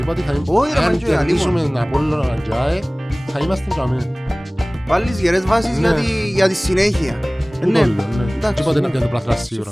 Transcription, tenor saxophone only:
1.95 A#3
2.53 C4
3.42 C4
3.70 A#3
4.30 G3
4.59 G3
4.88 F3
5.48 A3
5.63 F3
6.95 C3
7.26 C3
8.01 G3
8.59 D#3
9.01 D3
9.30 F3

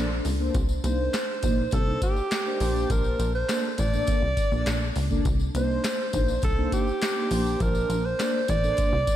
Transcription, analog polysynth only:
Already playing: C5
0.40 A#3 D4 A4 C5
0.84 A#3 D4 D#4 C5
1.43 A#3 D4 D#4 C5
1.86 A#3 D4 D#4 C5
2.46 A#3 D4 D#4 C5
2.60 A#3 D4 C5 A5
3.48 A#3 D4 A4 C5
3.92 A#3 D4 A4 D5
4.51 A#3 D4 A4 D5
5.10 A#3 D4 A4 D5
5.54 A#3 D4 D#4 C5
6.13 A#3 D4 D#4 C5
6.57 A#3 D4 D#4 C5
7.16 A#3 D4 D#4 C5
7.31 A#3 D4 C5 A5
8.19 A#3 D4 A4 D5
8.63 A#3 D4 A4 C5

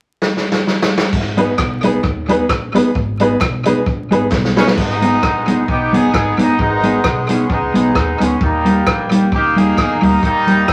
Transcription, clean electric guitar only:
1.37 G#3 B3 D#4 G#4
1.83 G#3 B3 D#4 G#4
2.28 G#3 B3 D#4 G#4
2.74 G#3 B3 D#4 G#4
3.20 G#3 B3 D#4 G#4
3.66 G#3 B3 D#4 G#4
4.11 G#3 B3 D#4 G#4
4.56 G#3 B3 D#4 G#4
5.02 G#3 B3 D#4 G#4
5.47 G#3 B3 D#4 G#4
5.93 G#3 B3 D#4 G#4
6.38 G#3 B3 D#4 G#4
6.83 G#3 B3 D#4 G#4
7.29 G#3 B3 D#4 G#4
7.74 G#3 B3 D#4 G#4
8.20 G#3 B3 D#4 G#4
8.65 G3 A#3 D#4 G4
9.11 G3 A#3 D#4 G4
9.56 G3 A#3 D#4 G4
10.01 G3 A#3 D#4 G4
10.47 G3 A#3 D#4 G4

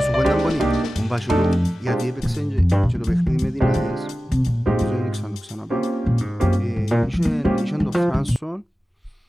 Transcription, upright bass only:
Already playing: C2
0.25 D2
0.60 C2
0.83 muted upright bass stroke
0.95 G2
1.30 F2
2.23 A#2
2.37 G#2
2.58 F2
2.71 G2
2.83 A#2
2.95 C#3
3.07 F3
3.27 D#3
3.42 C#3
3.61 C3
3.75 D3
4.31 C3
4.46 A#2
4.67 A2
4.81 G#2
6.06 A#2
6.20 G#2
6.42 F#2
6.56 G2
6.76 G#2
6.91 A#2
7.13 F3
7.25 A#3
7.45 G#3
7.59 G3
7.80 D#3
7.94 F3
8.14 D3
8.28 A#2

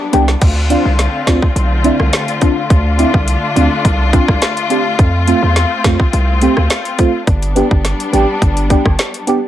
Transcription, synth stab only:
0.12 B3 D4 G4
0.69 C4 D4 F4
1.26 C4 D4 F4
1.84 C4 D4 E4
2.41 C4 D4 F4
2.98 C4 D4 E4
3.55 C4 D4 F4
4.13 C4 D4 F4
4.70 C4 D4 G4
5.27 A3 C4 F4
5.84 A3 C4 F4
6.41 A3 C4 G4
6.98 A3 C4 F4
7.55 B3 D4 G4
8.12 B3 D4 G4
8.70 B3 D4 G4
9.27 B3 D4 G4

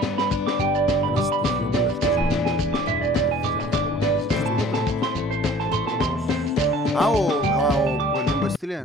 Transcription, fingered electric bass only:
Already playing: G2
0.59 G1
1.45 B1
2.02 E1
2.16 E2
2.88 E1
3.73 G#1
4.30 A1
4.45 A2
5.15 A1
6.01 E2
6.58 D2
6.73 D3
7.43 D2
8.28 G#1

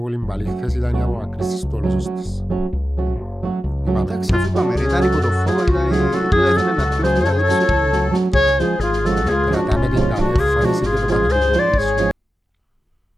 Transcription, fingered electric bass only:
0.22 F#1
0.68 C#2
1.16 F#1
1.63 C#2
2.25 F#1
2.73 C#2
3.19 F#1
3.64 C#2
4.29 F#2
4.75 C#2
5.21 F#2
5.68 C#2
6.32 F#2
6.78 C#2
7.24 F#2
7.71 C#2
8.34 C#2
8.79 G#1
9.27 C#2
9.72 G#1
10.35 C#2
10.82 G#1
11.27 C#2
11.75 G#1

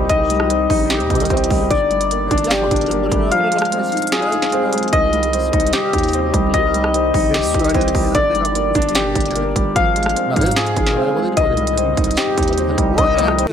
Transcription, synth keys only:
Already playing: G4
0.09 D#5
0.90 G4
1.70 D5
2.51 G4
3.31 F5
4.12 G#4
4.93 D#5
5.73 G4
6.54 D#5
7.34 G4
8.15 D5
8.95 G4
9.76 F5
10.56 G#4
11.37 D#5
12.17 G4
12.98 D#5

